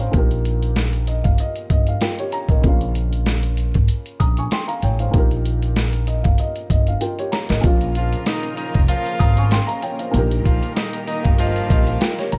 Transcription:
Already playing: C#4 F4 C#5 G5 G#5 A#5 C6 C#6 D#6
0.00 C5 F5
0.11 A#1 A#2 A#3 D#4, kick, closed hi-hat
0.16 G4 A#4
0.31 closed hi-hat
0.45 closed hi-hat
0.63 closed hi-hat
0.76 snare, closed hi-hat
0.93 closed hi-hat
1.07 D#5, closed hi-hat
1.24 G1 F5, kick, closed hi-hat
1.38 D#5, closed hi-hat
1.56 closed hi-hat
1.70 G1 D#5, kick, closed hi-hat
1.87 F5, closed hi-hat
2.01 F4 A#4 G5, snare, closed hi-hat
2.19 G4 C#5, closed hi-hat
2.32 A#5, closed hi-hat
2.49 A1 A#4 D#5, kick, closed hi-hat
2.62 A#1 C#3 A#3 C#4, kick, closed hi-hat
2.67 F4 F5
2.81 closed hi-hat
2.95 closed hi-hat
3.13 closed hi-hat
3.26 snare, closed hi-hat
3.43 closed hi-hat
3.57 closed hi-hat
3.74 G#1, kick, closed hi-hat
3.88 closed hi-hat
4.06 closed hi-hat
4.20 A#1 A#5 D#6, kick, closed hi-hat
4.37 G#5 C#6, closed hi-hat
4.51 G5 C6, snare, closed hi-hat
4.68 F5 A#5, closed hi-hat
4.82 A1 C#5 G5, closed hi-hat
4.99 C5 F5, closed hi-hat
5.11 A#1 A#2 A#3 D#4, kick, closed hi-hat
5.16 G4 A#4
5.31 closed hi-hat
5.45 closed hi-hat
5.62 closed hi-hat
5.76 snare, closed hi-hat
5.93 closed hi-hat
6.07 D#5, closed hi-hat
6.24 G1 F5, kick, closed hi-hat
6.38 D#5, closed hi-hat
6.56 closed hi-hat
6.70 G1 D#5, kick, closed hi-hat
6.87 F5, closed hi-hat
7.01 F4 A#4 G5, closed hi-hat
7.19 G4 C#5, closed hi-hat
7.32 A#5, snare, closed hi-hat
7.49 A1 A#4 D#5, snare, closed hi-hat
7.61 A#1 A#2 C#3 F3 A#3 C#4 F4 A#4, kick, closed hi-hat
7.66 F4 F5
7.81 closed hi-hat
7.95 F3 F4, closed hi-hat
8.13 closed hi-hat
8.26 D#3 D#4, snare, closed hi-hat
8.43 closed hi-hat
8.56 D#3 D#4, closed hi-hat
8.74 F1, kick, closed hi-hat
8.88 F3 F4, closed hi-hat
9.06 closed hi-hat
9.19 G#1 A#5 D#6, kick, closed hi-hat
9.37 G#5 C#6, closed hi-hat
9.51 G5 C6, snare, closed hi-hat
9.67 F5 A#5, closed hi-hat
9.82 C#5 G5, closed hi-hat
9.99 C5 F5, closed hi-hat
10.11 A#1 A#2 D#3 G3 A#3 D#4 G4 A#4, closed hi-hat
10.16 G4 A#4
10.31 closed hi-hat
10.45 A#1 F3 F4, kick, closed hi-hat
10.63 closed hi-hat
10.76 D#3 D#4, snare, closed hi-hat
10.93 closed hi-hat
11.07 D#3 D#4 D#5, closed hi-hat
11.24 G1 F5, kick, closed hi-hat
11.39 F3 F4 D#5, closed hi-hat
11.56 closed hi-hat
11.70 A#1 D#5, kick, closed hi-hat
11.87 F5, closed hi-hat
12.01 F4 A#4 G5, snare, closed hi-hat
12.19 G4 C#5, snare, closed hi-hat
12.32 A#1 A#5, closed hi-hat

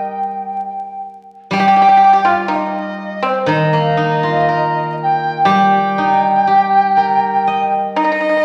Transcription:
Already playing: G3 G4 A#4 D#5 G5
1.51 G3 G4
1.55 G5
1.60 G4
1.68 G4
1.76 G4
1.82 G4
1.89 G4
1.97 G4
2.04 G4
2.13 G4
2.25 F4 F5
2.44 F5
2.48 D#4
2.55 D#5
3.22 C4 C5
3.46 D#3 D#4
3.53 D#5
3.73 A#3
3.97 D#4
4.23 F4
4.49 A#4
5.02 G5
5.45 G3 G4
5.52 G5
5.98 D#4
6.47 G4
6.97 A#4
7.47 D#5
7.96 D#4 D#5
8.04 D#4
8.12 D#4
8.20 D#4
8.29 D#4
8.37 D#4

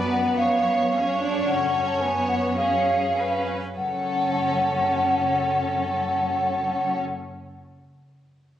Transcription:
Already playing: F#2 B3 B4 D5
0.10 F#5
0.36 C#5 F5
0.92 C#4 G#4 C#5
1.20 D4
1.46 F#1 F#2 C#4 A4 F#5
1.87 A5
2.00 B3 C#5 G#5
2.29 F#5
2.56 C#4 G#4 C#5 F5
3.15 C#4 G#4 B4
3.77 F#1 F#2 C#4 A4 C#5 F#5

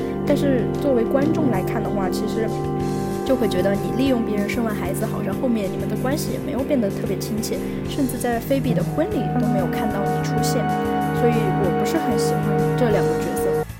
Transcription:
Already playing: D3 G3 C4 F4 A#4
8.02 D#3
8.23 G#3
8.39 F#5
8.69 F3 C#4
8.93 A#4
9.36 B3

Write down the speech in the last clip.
但是作为观众来看的话，其实就会觉得你利用别人生完孩子，好像后面你们的关系也没有变得特别亲切，甚至在菲比的婚礼都没有看到你出现，所以我不是很喜欢这两个角色。